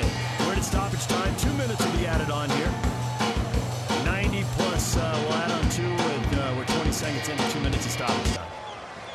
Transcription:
\new DrumStaff \with { instrumentName = "Drums" } \drummode { \time 4/4 \tempo 4 = 171 <cymc hho bd>8 hho8 <hho sn>8 <hho bd>8 <hho bd>8 hho8 <hho sn>8 <hho bd>8 | <hho bd>8 hho8 <hho sn>8 <hho bd>8 <hho bd>8 hho8 <hho sn>8 <hho bd>8 | <hho bd>8 hho8 <hho sn>8 <hho bd>8 <hho bd>8 hho8 <hho sn>8 <hho bd>8 | <hho bd>8 hho8 <hho sn>8 <hho bd>8 <bd sn>8 sn8 sn8 sn8 |
<cymc bd>4 <cymc sn>8. bd16 <cymc bd>4 <cymc sn>8 bd8 | cymc4 <cymc sn>8. bd16 <cymc bd>4 <cymc sn>8 <cymc bd>8 | }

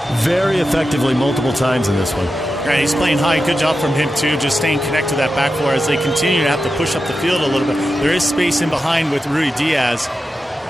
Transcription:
<<
  \new Staff \with { instrumentName = "Clarinet" } { \time 12/8 \key g \phrygian \tempo 4. = 55 r4. f'8 g'8 a'8 d''8 bes'8 c''4 bes'8 a'8 | aes'4 c''8 bes'4 aes'8 g'2. | }
  \new Staff \with { instrumentName = "Harp" } { \time 12/8 \key g \phrygian bes,,8 d8 c'8 a'8 c'8 bes8 f,8 d8 c'8 a'8 c'8 bes8 | aes,,8 ees8 c'8 aes'8 c'8 bes8 g,,8 g8 d'8 a'8 d'8 bes8 | }
>>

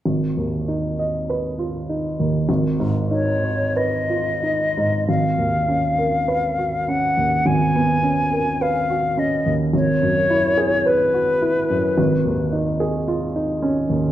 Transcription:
<<
  \new Staff \with { instrumentName = "Flute" } { \time 4/4 \key gis \dorian \tempo 4 = 52 r2 r8 cis''8 dis''4 | eis''4. fis''8 gis''4 eis''8 dis''8 | cis''4 b'4. r4. | }
  \new Staff \with { instrumentName = "Grand piano" } { \time 4/4 \key gis \dorian gis,,16 dis,16 dis'16 dis''16 b'16 eis'16 dis'16 dis,16 gis,,16 gis,16 dis'16 cis''16 b'16 eis'16 dis'16 gis,16 | gis,,16 dis,16 cis'16 ais'16 b'16 fis'16 cis'16 dis,16 gis,,16 b16 cis'16 ais'16 b'16 fis'16 cis'16 dis,16 | gis,,16 fis,16 e'16 gis'16 b'16 fis'16 e'16 fis,16 gis,,16 dis,16 dis'16 gis'16 eis'16 dis'16 cis'16 dis,16 | }
>>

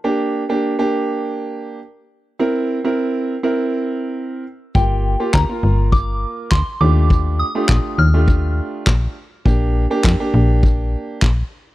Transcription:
<<
  \new Staff \with { instrumentName = "Synth bell" } { \time 4/4 \key bes \major \tempo 4 = 102 r1 | r1 | g''4 bes''4 d'''4 c'''8 d'''8~ | d'''8 ees'''4 f'''4 r4. |
r1 | }
  \new Staff \with { instrumentName = "Grand piano" } { \time 4/4 \key bes \major <bes d' g'>8. <bes d' g'>8 <bes d' g'>4.~ <bes d' g'>16 r4 | <c' e' bes'>8. <c' e' bes'>8. r16 <c' e' bes'>4.~ <c' e' bes'>16 r8 | <bes f' g'>8. <bes f' g'>8 <bes f' bes'>4.~ <bes f' bes'>16 r8 <a d' f' g'>8~ | <a d' f' g'>8 r16 <a d' f' g'>8. r16 <a d' f' g'>4.~ <a d' f' g'>16 r8 |
<bes d' g'>8. <bes d' g'>8 <bes d' g'>4.~ <bes d' g'>16 r4 | }
  \new Staff \with { instrumentName = "FM bass" } { \clef bass \time 4/4 \key bes \major r1 | r1 | g,,4 d,16 r16 g,,4. d,16 r16 ees,8~ | ees,4 bes,,16 r16 ees,4. bes,,8 r8 |
bes,,4 f,16 r16 bes,,4. bes,,8 r8 | }
  \new DrumStaff \with { instrumentName = "Drums" } \drummode { \time 4/4 r4 r4 r4 r4 | r4 r4 r4 r4 | bd4 <hc bd sn>4 bd4 <hc bd sn>4 | bd4 <hc bd sn>4 bd4 <hc bd sn>4 |
bd4 <hc bd sn>4 bd4 <hc bd sn>4 | }
>>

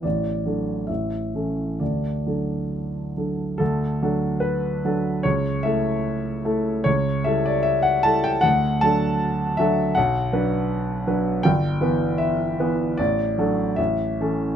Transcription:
\new Staff \with { instrumentName = "Grand piano" } { \time 2/4 \key d \major \tempo 4 = 75 << { d''4 e''4 | d''4 r4 | a'4 b'4 | cis''8 e''4 r8 |
cis''8 e''16 d''16 e''16 fis''16 a''16 g''16 | fis''8 a''4 e''8 | fis''2 | g''4 e''8 r8 |
d''4 e''4 | } \\ { a,,8 <fis d' a'>8 a,,8 <e cis' a'>8 | d,8 <fis d' a'>4 <fis d' a'>8 | d,8 <fis d' a'>4 <fis d' a'>8 | cis,8 <a e' a'>4 <a e' a'>8 |
cis,8 <g e' a'>4 <g e' a'>8 | d,8 <fis d' a'>4 <fis d' a'>8 | b,,8 <fis d' b'>4 <fis d' b'>8 | g,,8 <e b b'>4 <e b b'>8 |
a,,8 <fis d' a'>8 a,,8 <e cis' a'>8 | } >> }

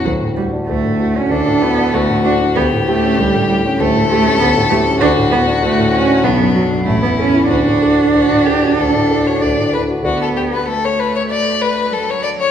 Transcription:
<<
  \new Staff \with { instrumentName = "Violin" } { \time 4/4 \key d \major \tempo 4 = 96 r2 a'4 fis'4 | g'2 a'2 | fis'2 d'4 e'4 | fis'4 fis'8 g'8 a'8. cis''16 d''8 b'8 |
fis'16 a'16 g'16 b'16 a'16 cis''16 b'16 cis''16 d''8 b'8 a'16 cis''16 d''16 cis''16 | }
  \new Staff \with { instrumentName = "Grand piano" } { \time 4/4 \key d \major d,16 a,16 fis'16 d'16 d,16 a,16 fis'16 d'16 d,16 a,16 fis'16 d'16 d,16 a,16 fis'16 d'16 | d,16 a,16 g'16 cis'16 d,16 a,16 g'16 cis'16 d,16 a,16 g'16 cis'16 d,16 a,16 g'16 cis'16 | d,16 a,16 fis'16 d'16 d,16 a,16 fis'16 d'16 b,,16 fis,16 fis'16 d'16 a,,16 e,16 a'16 e'16 | d,16 a,16 a'16 fis'16 d,16 a,16 a'16 fis'16 d,16 a,16 a'16 fis'16 d,16 a,16 a'16 fis'16 |
<d, fis' a' d''>1 | }
  \new Staff \with { instrumentName = "Cello" } { \time 4/4 \key d \major fis8 g8 a8. cis'16 d'8 b8 a8 d'8 | b8 a8 g8 g8 a8 a8 b8 a8 | d'8 b8 a8 cis'8 b8 fis8 a16 b16 cis'8 | d'2.~ d'8 r8 |
b4 a2 fis4 | }
>>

